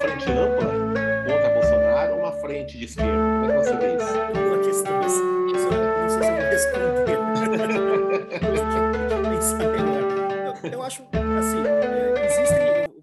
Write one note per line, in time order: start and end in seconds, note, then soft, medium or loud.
0.00 0.23 D2 medium
0.00 0.07 D4 medium
0.00 0.20 C#5 medium
0.08 0.28 C#4 medium
0.20 0.30 C#5 medium
0.26 0.59 D2 loud
0.26 0.60 B3 medium
0.26 0.63 B4 medium
0.60 1.59 A1 medium
0.60 0.96 A3 medium
0.60 0.97 A4 medium
0.95 1.28 C#4 medium
0.95 1.30 C#5 medium
1.28 2.60 D4 medium
1.28 2.64 D5 medium
1.62 2.94 D2 medium
2.97 4.30 D2 medium
2.97 3.63 A3 medium
2.97 3.51 A4 medium
3.49 3.67 D5 medium
3.65 3.79 B3 medium
3.65 3.74 B4 medium
3.72 3.80 A4 medium
3.79 3.99 B3 medium
3.79 4.01 B4 medium
3.99 4.06 A3 medium
3.99 4.32 A4 medium
4.07 4.14 G3 soft
4.14 4.34 A3 medium
4.33 5.66 D3 medium
4.33 4.84 G3 medium
4.33 4.81 G4 medium
4.85 5.03 G3 medium
4.85 5.03 G4 medium
5.02 5.55 F#3 medium
5.02 5.71 F#4 medium
5.54 5.71 G3 medium
5.70 7.02 D2 medium
5.70 6.23 A3 medium
5.70 6.23 A4 medium
6.21 6.39 E4 medium
6.21 6.40 E5 medium
6.39 6.74 C#4 medium
6.39 6.74 C#5 medium
6.72 7.07 B3 medium
6.72 7.08 B4 medium
7.06 8.38 D3 medium
7.06 7.58 A3 medium
7.06 7.57 A4 medium
7.57 7.75 A3 medium
7.57 7.76 A4 medium
7.75 8.12 G3 medium
7.75 8.15 G4 medium
8.42 9.73 D2 loud
8.42 8.55 A3 medium
8.42 8.50 A4 medium
8.48 8.58 G4 medium
8.56 8.93 A3 medium
8.56 8.95 A4 medium
8.93 9.10 B3 medium
8.93 9.12 B4 medium
9.10 9.23 A3 medium
9.10 9.18 A4 medium
9.16 9.26 G4 medium
9.24 9.60 A3 medium
9.24 9.61 A4 medium
9.61 9.78 A3 medium
9.61 9.81 A4 medium
9.78 11.09 D3 medium
9.78 9.85 G3 medium
9.78 10.46 G4 medium
9.86 9.92 G3 soft
9.93 10.00 G3 medium
10.01 10.08 G3 soft
10.10 10.15 G3 medium
10.17 10.24 G3 soft
10.30 10.45 G3 medium
11.13 12.45 D2 medium
11.13 11.81 A3 medium
11.13 11.67 A4 medium
11.65 11.84 D5 medium
11.82 12.16 B3 medium
11.82 12.18 B4 medium
12.16 12.22 D4 medium
12.16 12.86 D5 medium
12.23 12.29 D4 soft
12.30 12.36 D4 soft
12.37 12.43 D4 soft
12.45 12.50 D4 medium
12.49 12.86 D3 medium
12.49 12.59 D4 soft
12.60 12.67 D4 soft
12.68 12.74 D4 soft
12.75 12.82 D4 soft